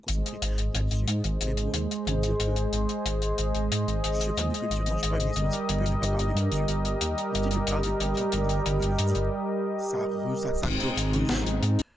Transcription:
0.08 detuned saw bass G#1, analog synth pad G#3 G#4 C5 D#5, closed hi-hat
0.26 closed hi-hat
0.42 detuned saw bass G#1, closed hi-hat
0.58 closed hi-hat
0.75 detuned saw bass G#1, closed hi-hat
0.91 detuned saw bass G#1, closed hi-hat
1.08 detuned saw bass G#2, closed hi-hat
1.24 detuned saw bass G#1, closed hi-hat
1.41 detuned saw bass G#1, closed hi-hat
1.57 closed hi-hat
1.74 detuned saw bass D#2, closed hi-hat
1.91 closed hi-hat
2.07 detuned saw bass G#1, closed hi-hat
2.23 closed hi-hat
2.40 detuned saw bass G#1, closed hi-hat
2.56 closed hi-hat
2.72 detuned saw bass G#1, closed hi-hat
2.89 closed hi-hat
3.05 detuned saw bass G#1, closed hi-hat
3.22 closed hi-hat
3.38 detuned saw bass G#1, closed hi-hat
3.55 detuned saw bass G#1, closed hi-hat
3.71 detuned saw bass G#2, closed hi-hat
3.88 detuned saw bass G#1, closed hi-hat
4.04 detuned saw bass G#1, closed hi-hat
4.21 closed hi-hat
4.37 detuned saw bass D#2, closed hi-hat
4.54 closed hi-hat
4.70 detuned saw bass G#1, closed hi-hat
4.86 closed hi-hat
5.03 detuned saw bass G#1, closed hi-hat
5.20 closed hi-hat
5.36 detuned saw bass G1, analog synth pad G3 G4 A#4, closed hi-hat
5.53 closed hi-hat
5.69 detuned saw bass G1, closed hi-hat
5.86 closed hi-hat
6.02 detuned saw bass G1, closed hi-hat
6.19 detuned saw bass G1, closed hi-hat
6.35 detuned saw bass G2, closed hi-hat
6.52 detuned saw bass G1, closed hi-hat
6.68 detuned saw bass G1, closed hi-hat
6.85 closed hi-hat
7.01 detuned saw bass D#2, closed hi-hat
7.18 closed hi-hat
7.34 detuned saw bass G1, closed hi-hat
7.51 closed hi-hat
7.67 detuned saw bass G1, closed hi-hat
7.83 closed hi-hat
8.00 detuned saw bass G1, closed hi-hat
8.17 closed hi-hat
8.32 detuned saw bass G1, closed hi-hat
8.49 closed hi-hat
8.66 detuned saw bass G1, closed hi-hat
8.82 detuned saw bass G1, closed hi-hat
8.99 detuned saw bass G2, closed hi-hat
9.15 detuned saw bass G1, closed hi-hat
10.63 detuned saw bass G#1, analog synth pad G#3 C4 D#4, kick, closed hi-hat, crash
10.80 closed hi-hat
10.97 detuned saw bass G#1, closed hi-hat
11.13 closed hi-hat
11.29 detuned saw bass G#1, snare, closed hi-hat
11.46 detuned saw bass G#1, closed hi-hat
11.63 detuned saw bass G#2, closed hi-hat

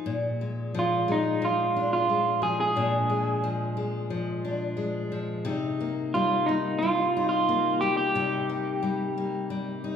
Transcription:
Already playing: steel-string acoustic guitar F3 D#4 G#4
0.06 steel-string acoustic guitar A#2
0.41 steel-string acoustic guitar G#3
0.75 steel-string acoustic guitar F3
0.79 clean electric guitar F4
1.08 steel-string acoustic guitar G#3, clean electric guitar D#4
1.42 steel-string acoustic guitar F3, clean electric guitar F4
1.76 steel-string acoustic guitar D4
1.93 clean electric guitar F4
2.09 steel-string acoustic guitar G#3
2.42 steel-string acoustic guitar F3, clean electric guitar G#4
2.60 clean electric guitar G#4
2.76 steel-string acoustic guitar A#2 D4
3.10 steel-string acoustic guitar G#3
3.44 steel-string acoustic guitar F3
3.77 steel-string acoustic guitar G#3
4.10 steel-string acoustic guitar F3
4.45 steel-string acoustic guitar D4
4.77 steel-string acoustic guitar G#3
5.12 steel-string acoustic guitar F3
5.45 steel-string acoustic guitar C3 D#4
5.80 steel-string acoustic guitar A#3
6.14 steel-string acoustic guitar G3, clean electric guitar F4
6.46 steel-string acoustic guitar A#3, clean electric guitar D#4
6.79 steel-string acoustic guitar G3, clean electric guitar F4
7.17 steel-string acoustic guitar D#4
7.29 clean electric guitar F4
7.49 steel-string acoustic guitar A#3
7.81 steel-string acoustic guitar G3, clean electric guitar G4
7.97 clean electric guitar G4
8.16 steel-string acoustic guitar C3 D#4
8.50 steel-string acoustic guitar A#3
8.83 steel-string acoustic guitar G3
9.18 steel-string acoustic guitar A#3
9.50 steel-string acoustic guitar G3
9.84 steel-string acoustic guitar D#4

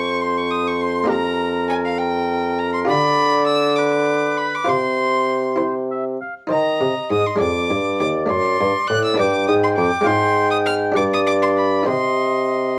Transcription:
Already playing: harpsichord F2 C4 F4 G#4, bassoon F2, oboe C5, violin C#6
0.22 violin C6
0.38 violin C#6
0.51 violin D#6
0.68 violin C#6
0.81 violin C6
1.04 harpsichord A#3 D#4 G4
1.09 oboe A#4, violin A#5
1.69 violin G#5
1.85 violin F5
1.98 oboe A#4, violin G5
2.58 violin A#5
2.73 violin C6
2.85 harpsichord D3 F4 G4, bassoon D3, violin B5
2.89 oboe D5
3.46 violin E6
3.76 oboe B4, violin D6
4.38 violin B5
4.55 violin D6
4.65 harpsichord C3 F4 C5, bassoon C3
4.69 oboe C5, violin C6
5.56 harpsichord E4 C5
5.61 oboe C5
5.91 oboe E5
6.21 oboe F5
6.47 harpsichord D#3 D#4 C5, bassoon D#3, oboe D#5
6.51 violin A#5
6.81 harpsichord C3, bassoon C3
7.11 harpsichord G#2, bassoon G#2, violin D#6
7.27 violin C6
7.36 harpsichord G#3 D4 D5, violin D6
7.40 harpsichord F2, bassoon F2, oboe D5
7.70 harpsichord G2, bassoon G2
8.00 harpsichord D#2, bassoon D#2, violin D6
8.26 bassoon F#2, harpsichord A3 D4 D5, violin C6
8.30 harpsichord F#2
8.60 bassoon G2, harpsichord G2
8.88 bassoon A2, harpsichord A2, violin F#6
9.04 violin E6
9.14 harpsichord B3 D4 D5
9.19 bassoon G2, harpsichord G2, oboe G5, violin D6
9.48 bassoon G#2, harpsichord G#2, violin D#6
9.63 violin C6
9.76 bassoon F2, harpsichord F2, violin D6
10.01 harpsichord G#3 C4 F4
10.06 bassoon G#2, harpsichord G#2 F5, violin C6
10.51 violin D#6
10.66 violin F6
10.92 harpsichord D4 G4 D5, oboe D5
10.96 harpsichord G2, bassoon G2, violin D6
11.13 violin D#6
11.26 violin D6
11.42 violin C6
11.57 violin B5
11.83 harpsichord D#4 G4 C5, oboe D#5
11.87 bassoon C3, harpsichord C3, violin C6

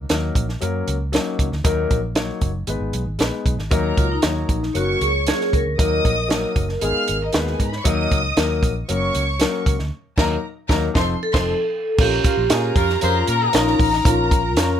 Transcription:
0.09 fingered electric bass D#2, upright piano F#3 A#3 D#4 A#4, snare, closed hi-hat
0.35 fingered electric bass A#1, kick, closed hi-hat
0.49 snare
0.61 fingered electric bass F#2, upright piano F#3 A#3 C#4 A#4, closed hi-hat
0.88 fingered electric bass C#2, closed hi-hat
1.12 upright piano F#3 A#3 C#4 D#4, snare, closed hi-hat
1.39 fingered electric bass C#2, kick, closed hi-hat
1.52 fingered electric bass D2, snare
1.64 fingered electric bass D#2, upright piano F#3 A#3 D#4 A#4, kick, closed hi-hat
1.91 fingered electric bass A#1, kick, closed hi-hat
2.15 upright piano F#3 A#3 D#4 C#5, snare, closed hi-hat
2.41 fingered electric bass F#1, kick, closed hi-hat
2.67 fingered electric bass G#1, upright piano G#3 B3 D#4 B4, closed hi-hat
2.80 fingered electric bass G#1
2.93 fingered electric bass B1, closed hi-hat
3.06 fingered electric bass G#1
3.18 fingered electric bass A#1, upright piano G#3 B3 D#4 B4, snare, closed hi-hat
3.46 fingered electric bass B1, kick, closed hi-hat
3.57 fingered electric bass G#1, snare
3.71 fingered electric bass D#2, upright piano F#3 A#3 D#4 A#4, violin section A#4 A#5, kick, closed hi-hat
3.97 fingered electric bass C#2, vibraphone F4, kick, closed hi-hat
4.12 vibraphone D#4
4.22 fingered electric bass D#2, upright piano F#3 A#3 D#4 C#5, snare, closed hi-hat
4.49 fingered electric bass A#1, kick, closed hi-hat
4.63 snare
4.74 fingered electric bass F#1, upright piano F#3 A#3 C#4 A#4, vibraphone F#4, violin section C#5 C#6, closed hi-hat
5.01 fingered electric bass C#2, vibraphone G#4, closed hi-hat
5.26 upright piano F#3 A#3 C#4 A#4, vibraphone G#4, snare, closed hi-hat
5.41 snare
5.53 fingered electric bass C#2, vibraphone A#4, kick, closed hi-hat
5.66 fingered electric bass D2
5.78 fingered electric bass D#2, upright piano F#3 A#3 D#4 A#4, violin section D#5 D#6, kick, closed hi-hat
6.05 fingered electric bass A#1, kick, closed hi-hat
6.28 upright piano F#3 A#3 D#4 A#4, snare, closed hi-hat
6.56 fingered electric bass F#1, kick, closed hi-hat
6.69 snare
6.81 fingered electric bass G#1, upright piano G#3 B3 D#4 G#4, violin section F5 F6, closed hi-hat
7.08 fingered electric bass G#1, closed hi-hat
7.24 violin section D#4 D#5
7.32 fingered electric bass D#2, upright piano G#3 B3 D#4 B4, violin section F4 F5, snare, closed hi-hat
7.44 violin section F#4 F#5, snare
7.52 violin section G#4 G#5
7.60 fingered electric bass G#2, violin section A#4 A#5, kick, closed hi-hat
7.69 violin section B4 B5, snare
7.77 violin section C#5 C#6
7.84 fingered electric bass D#2, upright piano F#3 A#3 D#4 A#4, violin section D#5 D#6, kick, closed hi-hat
8.12 fingered electric bass C#2, kick, closed hi-hat
8.37 fingered electric bass D#2, upright piano F#3 A#3 D#4 A#4, snare, closed hi-hat
8.63 fingered electric bass A#1, kick, closed hi-hat
8.88 fingered electric bass F#1, upright piano F#3 A#3 C#4 A#4, violin section C#5 C#6, closed hi-hat
9.15 fingered electric bass C#2, closed hi-hat
9.39 upright piano F#3 A#3 C#4 A#4, snare, closed hi-hat
9.66 fingered electric bass C#2, kick, closed hi-hat
9.79 fingered electric bass D2, snare
10.17 fingered electric bass D#2, upright piano F#3 A#3 D#4 A#4, violin section A#4 A#5, kick, snare, crash
10.69 fingered electric bass D#2, upright piano F#3 A#3 D#4 A#4, violin section A#4 A#5, kick, snare
10.94 fingered electric bass F1, upright piano F3 C4 D#4 A4, violin section C5 C6, kick, snare
11.23 vibraphone A4
11.33 fingered electric bass F1, upright piano F3 C4 D#4 A4, violin section C5 C6, kick, snare, crash
11.98 fingered electric bass A#1, upright piano C#4 F4 A#4, vibraphone G4, violin section A#4 A#5, kick, crash
12.24 saxophone section A#3 C#4 F4, kick, closed hi-hat
12.37 fingered electric bass A#1
12.50 fingered electric bass A#2, upright piano C#4 F4 A#4, saxophone section C#4 F4 G#4, snare, closed hi-hat
12.76 fingered electric bass F2, saxophone section C#4 F4 A#4, kick, closed hi-hat
12.90 snare
13.01 fingered electric bass F2, upright piano C#4 F4 A#4, saxophone section F4 G#4 C5, vibraphone F4, closed hi-hat
13.27 fingered electric bass A#2, saxophone section C#4 F4 A#4, closed hi-hat
13.52 fingered electric bass A#1, upright piano C#4 F4 A#4, vibraphone D#4, snare, closed hi-hat
13.67 snare
13.79 fingered electric bass A1, kick, open hi-hat
13.93 snare
14.04 fingered electric bass A#1, upright piano C#4 F4 A#4, vibraphone F4, kick, closed hi-hat
14.31 kick, closed hi-hat
14.57 fingered electric bass F2, upright piano C#4 F4 A#4, vibraphone C#4, snare, closed hi-hat

